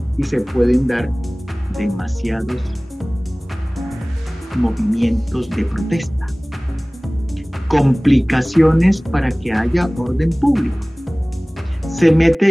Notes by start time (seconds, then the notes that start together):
Already playing: A1
0.13 E4, shaker
0.23 G#2, clap, open hi-hat, high conga
0.38 D4, shaker
0.48 kick, clap, low conga, shaker
0.63 B1 C#4, high conga, shaker
0.74 open hi-hat
0.89 B1 B3, shaker
0.98 A#1 E3 F#3 A#3 C#4 A#4, kick, high conga, shaker
1.14 shaker
1.24 F#2 F#4, open hi-hat
1.39 F#2, high conga, shaker
1.49 E4, kick, clap, shaker
1.64 shaker
1.74 E3 F#3 A#3 C#4, open hi-hat
1.89 A#2, high conga, shaker
2.00 A#1 A#3, kick, shaker
2.15 A#4, shaker
2.25 C#2, open hi-hat, high conga
2.40 F#4, shaker
2.50 kick, clap, low conga, shaker
2.65 G#2 E4, high conga, shaker
2.75 open hi-hat
2.90 C#4, shaker
3.00 A#1 E3 F#3 A#3 F#4 A#4, kick, noise sweep, high conga, shaker
3.15 shaker
3.26 F#2 F#4, open hi-hat
3.41 F#2, high conga, shaker
3.51 E4, kick, clap, shaker
3.66 shaker
3.76 E3 F#3 A#3 C#4, open hi-hat
3.91 A#2, high conga, shaker
4.01 A#3, kick, shaker
4.16 A#4, shaker
4.26 E2 F#4, clap, open hi-hat, high conga
4.41 E4, shaker
4.52 E4, kick, clap, low conga, shaker
4.67 E4, high conga, shaker
4.77 open hi-hat
4.92 A#3, shaker
5.02 B1 D3 E3 A3 C#4 E4, kick, crash, high conga, shaker
5.17 shaker
5.27 F#2 D4, open hi-hat
5.42 F#2, high bongo, high conga, shaker
5.53 C#4, kick, clap, shaker
5.68 shaker
5.77 D3 E3 A3 C#4 E4, open hi-hat, high bongo
5.93 B2, high conga, shaker
6.03 B1 A3, kick, shaker
6.18 E4, shaker
6.28 D2, open hi-hat, high bongo, high conga
6.43 D4, shaker
6.53 kick, clap, low conga, shaker
6.68 A2 C#4, high bongo, high conga, shaker
6.79 open hi-hat
6.94 B3, shaker
7.03 B1 D3 E3 A3 E4, kick, high conga, shaker
7.19 high bongo, shaker
7.29 F#2 D4, open hi-hat
7.44 F#2, high conga, shaker
7.54 C#4, kick, clap, high bongo, shaker
7.69 shaker
7.79 D3 E3 A3 C#4 E4, open hi-hat
7.94 B2, high conga, shaker
8.05 A1 A3, kick, high bongo, shaker
8.20 E4, shaker
8.30 G#2, clap, open hi-hat, high conga
8.45 D4, high bongo, shaker
8.55 kick, clap, low conga, shaker
8.70 B1 C#4, high conga, shaker
8.80 open hi-hat
8.95 B1 B3, high bongo, shaker
9.05 A#1 E3 F#3 A#3 C#4 A#4, kick, high conga, shaker
9.21 shaker
9.31 F#2 F#4, open hi-hat, high bongo
9.45 F#2, high conga, shaker
9.56 E4, kick, clap, shaker
9.71 shaker
9.81 E3 F#3 A#3 C#4 A#4, open hi-hat, high bongo
9.96 A#2, high conga, shaker
10.06 A#1 A#3, kick, shaker
10.21 A#4, high bongo, shaker
10.31 C#2, open hi-hat, high conga
10.47 F#4, shaker
10.56 kick, clap, low conga, shaker
10.71 G#2 E4, high bongo, high conga, shaker
10.82 open hi-hat
10.97 C#4, shaker
11.07 A#1 E3 F#3 A#3 F#4 A#4, kick, high bongo, high conga, shaker
11.22 shaker
11.32 F#2 F#4, open hi-hat
11.47 F#2, high conga, shaker
11.57 E4, kick, clap, high bongo, shaker
11.73 shaker
11.82 E3 F#3 A#3 C#4 A#4, open hi-hat
11.98 A#2, high bongo, high conga, shaker
12.08 G#1 A#3, kick, shaker
12.23 A#4, shaker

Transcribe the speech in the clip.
y se pueden dar demasiados movimientos de protesta, complicaciones para que haya orden público. Se mete